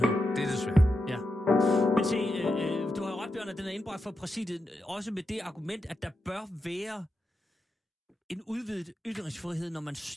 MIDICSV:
0, 0, Header, 1, 3, 480
1, 0, Start_track
1, 0, Tempo, 967742
1, 1457, Time_signature, 4, 2, 24, 8
1, 4073, End_track
2, 0, Start_track
2, 0, Title_t, "Grand piano"
2, 0, Program_c, 0, 0
2, 0, Control_c, 0, 64, 127
2, 0, Note_on_c, 0, 55, 78
2, 0, Note_on_c, 0, 57, 72
2, 0, Note_on_c, 0, 59, 71
2, 0, Note_on_c, 0, 62, 74
2, 0, Note_on_c, 0, 66, 90
2, 220, Note_off_c, 0, 55, 0
2, 222, Note_off_c, 0, 57, 0
2, 224, Note_off_c, 0, 59, 0
2, 227, Note_off_c, 0, 62, 0
2, 229, Note_off_c, 0, 66, 0
2, 729, Note_on_c, 0, 55, 81
2, 733, Note_on_c, 0, 57, 76
2, 737, Note_on_c, 0, 58, 61
2, 742, Note_on_c, 0, 62, 74
2, 746, Note_on_c, 0, 66, 90
2, 769, Note_off_c, 0, 58, 0
2, 770, Note_on_c, 0, 59, 77
2, 1202, Note_off_c, 0, 55, 0
2, 1205, Note_off_c, 0, 57, 0
2, 1209, Note_on_c, 0, 55, 86
2, 1213, Note_on_c, 0, 57, 79
2, 1215, Note_off_c, 0, 62, 0
2, 1218, Note_on_c, 0, 60, 78
2, 1221, Note_off_c, 0, 66, 0
2, 1222, Note_on_c, 0, 62, 80
2, 1223, Control_c, 0, 64, 0
2, 1227, Note_on_c, 0, 64, 91
2, 1233, Note_off_c, 0, 59, 0
2, 1324, Control_c, 0, 64, 127
2, 1981, Note_off_c, 0, 55, 0
2, 1983, Note_off_c, 0, 57, 0
2, 1985, Note_off_c, 0, 60, 0
2, 1988, Note_off_c, 0, 62, 0
2, 1990, Note_off_c, 0, 64, 0
2, 2651, Note_on_c, 0, 55, 79
2, 2655, Note_on_c, 0, 57, 74
2, 2661, Note_on_c, 0, 60, 71
2, 2664, Note_on_c, 0, 62, 74
2, 2668, Note_on_c, 0, 64, 90
2, 3169, Note_off_c, 0, 55, 0
2, 3170, Note_off_c, 0, 57, 0
2, 3173, Note_off_c, 0, 60, 0
2, 3175, Note_off_c, 0, 62, 0
2, 3177, Note_off_c, 0, 64, 0
2, 3384, Control_c, 0, 64, 0
2, 4073, End_track
3, 0, Start_track
3, 0, Title_t, "Drums"
3, 18, Note_on_c, 9, 37, 99
3, 68, Note_off_c, 9, 37, 0
3, 379, Note_on_c, 9, 36, 75
3, 429, Note_off_c, 9, 36, 0
3, 977, Note_on_c, 9, 37, 117
3, 1027, Note_off_c, 9, 37, 0
3, 1939, Note_on_c, 9, 37, 95
3, 1988, Note_off_c, 9, 37, 0
3, 2898, Note_on_c, 9, 37, 109
3, 2948, Note_off_c, 9, 37, 0
3, 4073, End_track
0, 0, End_of_file